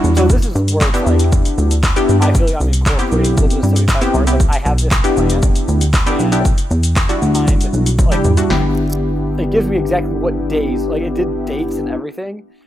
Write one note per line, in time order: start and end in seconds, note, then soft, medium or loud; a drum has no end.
0.00 0.11 G3 loud
0.00 0.11 D4 medium
0.00 0.11 E4 medium
0.00 0.11 F#4 loud
0.04 0.39 E2 medium
0.04 shaker medium
0.17 0.30 G3 medium
0.17 0.30 D4 medium
0.17 0.30 E4 medium
0.17 0.30 F#4 medium
0.17 closed hi-hat medium
0.17 shaker medium
0.30 kick loud
0.30 shaker medium
0.42 closed hi-hat soft
0.42 shaker medium
0.55 0.90 G2 loud
0.55 shaker soft
0.68 closed hi-hat medium
0.68 shaker medium
0.81 kick loud
0.81 clap loud
0.81 shaker medium
0.94 1.74 B3 medium
0.94 1.74 D4 medium
0.94 1.74 E4 medium
0.94 1.74 G4 loud
0.94 closed hi-hat soft
0.94 shaker medium
1.07 1.41 E2 medium
1.07 shaker medium
1.19 closed hi-hat medium
1.19 shaker medium
1.32 kick loud
1.32 shaker medium
1.45 closed hi-hat medium
1.45 shaker medium
1.58 1.93 D2 loud
1.58 shaker medium
1.71 closed hi-hat medium
1.71 shaker medium
1.83 kick loud
1.83 clap loud
1.83 shaker medium
1.96 2.16 B3 loud
1.96 2.16 D4 medium
1.96 2.17 E4 medium
1.96 2.17 G4 loud
1.96 closed hi-hat medium
1.96 shaker medium
2.09 2.44 G2 medium
2.09 shaker medium
2.22 2.35 B3 medium
2.22 2.35 D4 medium
2.22 2.35 E4 medium
2.22 2.35 G4 medium
2.22 closed hi-hat medium
2.22 shaker medium
2.35 kick loud
2.35 shaker medium
2.48 closed hi-hat medium
2.48 shaker medium
2.60 2.95 C2 loud
2.60 shaker soft
2.73 closed hi-hat medium
2.73 shaker medium
2.86 kick loud
2.86 clap loud
2.86 shaker medium
2.99 3.79 B3 medium
2.99 3.79 C4 medium
2.99 3.79 E4 medium
2.99 3.79 G4 loud
2.99 closed hi-hat medium
2.99 shaker soft
3.12 3.46 B1 medium
3.12 shaker medium
3.25 closed hi-hat medium
3.25 shaker medium
3.37 kick loud
3.37 shaker medium
3.50 closed hi-hat medium
3.50 shaker medium
3.63 3.98 G2 loud
3.63 shaker medium
3.76 closed hi-hat medium
3.76 shaker medium
3.88 kick loud
3.88 clap loud
3.88 shaker medium
4.01 4.21 B3 loud
4.01 4.22 C4 medium
4.01 4.22 E4 medium
4.01 4.22 G4 loud
4.01 closed hi-hat medium
4.01 shaker medium
4.14 4.49 C2 medium
4.14 shaker medium
4.27 4.40 B3 medium
4.27 4.40 C4 medium
4.27 4.40 E4 medium
4.27 4.40 G4 medium
4.27 closed hi-hat medium
4.27 shaker medium
4.40 kick loud
4.40 shaker medium
4.53 closed hi-hat medium
4.53 shaker medium
4.66 5.00 B1 loud
4.66 shaker medium
4.78 closed hi-hat medium
4.78 shaker medium
4.91 kick loud
4.91 clap loud
4.91 shaker medium
5.04 5.84 B3 medium
5.04 5.84 D4 medium
5.04 5.84 E4 medium
5.04 5.85 G4 loud
5.04 closed hi-hat medium
5.04 shaker medium
5.17 5.52 E1 medium
5.17 shaker medium
5.30 closed hi-hat medium
5.30 shaker medium
5.42 kick loud
5.42 shaker medium
5.56 closed hi-hat medium
5.56 shaker medium
5.68 6.03 D2 loud
5.68 shaker medium
5.81 closed hi-hat medium
5.81 shaker medium
5.94 kick loud
5.94 clap loud
5.94 shaker medium
6.06 6.27 B3 loud
6.06 6.27 D4 medium
6.06 6.27 E4 medium
6.06 6.27 G4 loud
6.06 closed hi-hat medium
6.06 shaker medium
6.19 6.54 B1 medium
6.19 shaker medium
6.32 6.45 B3 medium
6.32 6.45 D4 medium
6.32 6.45 E4 medium
6.32 6.45 G4 loud
6.32 closed hi-hat medium
6.32 shaker medium
6.45 kick loud
6.45 shaker medium
6.58 closed hi-hat medium
6.58 shaker medium
6.71 7.05 E2 medium
6.71 shaker soft
6.83 closed hi-hat medium
6.83 shaker medium
6.96 kick loud
6.96 clap loud
6.96 shaker medium
7.09 7.89 G3 medium
7.09 7.89 D4 medium
7.09 7.90 E4 medium
7.09 7.90 F#4 loud
7.09 closed hi-hat medium
7.09 shaker medium
7.22 7.57 D2 medium
7.22 shaker medium
7.35 closed hi-hat medium
7.35 shaker medium
7.47 kick loud
7.47 shaker medium
7.61 closed hi-hat medium
7.61 shaker medium
7.73 8.08 B1 loud
7.73 shaker medium
7.86 closed hi-hat medium
7.86 shaker medium
7.99 kick loud
7.99 high tom medium
7.99 shaker medium
8.12 8.32 G3 loud
8.12 8.32 D4 medium
8.12 8.32 E4 medium
8.12 8.32 G4 loud
8.12 closed hi-hat medium
8.12 mid tom medium
8.12 shaker medium
8.24 8.42 E2 medium
8.24 mid tom medium
8.24 shaker medium
8.37 8.50 G3 medium
8.37 8.49 D4 medium
8.37 8.49 E4 medium
8.37 8.50 F#4 medium
8.37 closed hi-hat medium
8.37 floor tom medium
8.37 shaker medium
8.50 11.97 G1 medium
8.50 11.97 B3 medium
8.50 11.97 D4 medium
8.50 11.97 E4 medium
8.50 11.97 G4 medium
8.50 snare loud